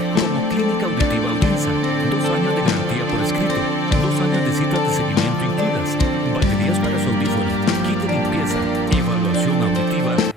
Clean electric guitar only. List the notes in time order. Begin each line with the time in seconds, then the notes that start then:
Already playing: F3 D4 C5
0.15 A3
0.58 A4
0.99 D4
1.42 D3
1.83 C4
2.24 A4
2.66 F3
3.08 D4
3.49 C4
3.91 D3
4.32 C4
4.74 A4
5.17 F3
5.58 D4
5.99 C4
6.42 G2
6.83 A#3
7.25 A#4
7.67 F3
8.09 D4
8.50 A#3
8.92 F3
9.34 D4
9.76 C5
10.18 A3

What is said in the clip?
como Clínica Auditiva Audinza. Dos años de garantía por escrito, dos años de citas de seguimiento incluidas, baterías para su audífono, kit de limpieza, evaluación auditiva